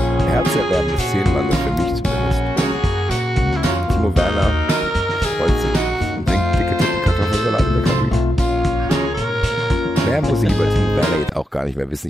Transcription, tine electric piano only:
0.00 0.63 A#3 medium
0.00 0.64 C#4 medium
0.00 0.64 F4 medium
1.25 1.60 A#3 medium
1.25 1.61 C#4 medium
1.25 1.61 F4 medium
1.78 1.96 A#3 medium
1.78 1.96 C#4 medium
1.78 1.96 F4 medium
2.05 2.75 A#3 medium
2.05 2.75 C#4 medium
2.05 2.76 F#4 medium
3.36 3.71 A#3 medium
3.36 3.72 C#4 medium
3.36 3.72 F#4 medium
3.88 4.06 A#3 medium
3.88 4.07 C#4 medium
3.88 4.07 F#4 medium
4.16 4.86 A#3 medium
4.16 4.86 D#4 medium
4.16 4.86 F#4 medium
5.48 5.83 A#3 medium
5.48 5.84 D#4 medium
5.48 5.84 F#4 medium
6.00 6.18 A#3 medium
6.00 6.18 D#4 medium
6.00 6.19 F#4 medium
6.26 6.97 A3 medium
6.26 6.97 C4 medium
6.26 6.34 D#4 medium
6.34 7.01 F4 medium
7.58 7.94 A3 medium
7.58 7.94 C4 medium
7.58 7.94 F4 medium
8.11 8.29 A3 medium
8.11 8.30 C4 medium
8.11 8.30 F4 medium
8.38 9.08 A#3 medium
8.38 9.08 C#4 medium
8.38 9.09 F4 medium
9.70 10.05 A#3 medium
9.70 10.05 C#4 medium
9.70 10.06 F4 medium
10.22 10.40 A#3 medium
10.22 10.41 C#4 medium
10.22 10.41 F4 medium
10.48 11.19 C4 medium
10.48 11.19 D#4 medium
10.48 11.20 G#4 medium

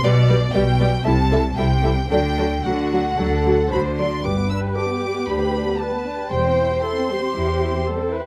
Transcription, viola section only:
0.04 0.12 G3 medium
0.04 0.12 G4 soft
0.29 0.38 G3 soft
0.29 0.37 G4 soft
0.54 0.63 G3 soft
0.54 0.62 G4 soft
0.80 0.88 G3 soft
0.80 0.89 G4 soft
1.06 1.14 G3 soft
1.06 1.14 E4 soft
1.32 1.40 G3 soft
1.32 1.40 E4 soft
1.58 1.66 G3 soft
1.58 1.66 E4 soft
1.84 1.92 G3 soft
1.84 1.92 E4 soft
2.12 2.20 F#3 soft
2.12 2.20 F#4 soft
2.39 2.47 F#3 soft
2.39 2.47 F#4 soft
2.65 2.73 F#3 soft
2.65 2.73 F#4 soft
2.92 3.00 F#3 soft
2.92 3.00 F#4 soft
3.19 3.27 F#3 soft
3.19 3.27 F#4 soft
3.46 3.54 F#3 soft
3.46 3.54 F#4 soft
3.73 3.81 F#3 soft
3.73 3.81 F#4 soft
3.99 4.07 F#3 soft
3.99 4.07 F#4 soft
4.25 4.73 B4 soft
4.76 5.80 G4 soft
5.80 6.32 B4 soft
6.31 6.83 C5 soft
6.85 7.10 A4 soft
7.11 7.87 G4 soft
7.87 8.12 A4 soft
8.12 8.26 B4 soft

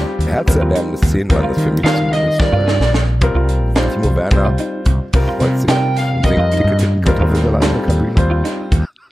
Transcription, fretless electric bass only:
0.19 0.32 D#2 medium
0.48 0.72 D#2 medium
1.02 1.15 D#2 medium
1.30 1.42 D#2 medium
1.57 1.82 D#3 medium
1.84 2.49 D#3 loud
2.53 2.77 G2 medium
2.80 3.21 A#1 loud
3.21 3.34 C2 medium
3.35 3.62 C2 medium
3.62 3.87 A#1 medium
4.04 4.16 C2 medium
4.31 4.56 C2 medium
4.86 4.99 C2 loud
5.14 5.26 C2 medium
5.41 5.66 C3 medium
5.68 6.33 C3 loud
6.37 6.62 F2 loud
6.64 7.06 G2 medium
7.06 7.19 D#2 loud
7.20 7.47 D#2 medium
7.47 7.72 D2 medium
7.88 8.01 D#2 medium
8.17 8.41 D#2 medium
8.72 8.84 D#2 loud

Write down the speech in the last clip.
herzerwärmende Szenen waren das für mich zumindest. Ähm, Timo Werner freut sich und singt dicke Titten Kartoffelsalat in der Kabine.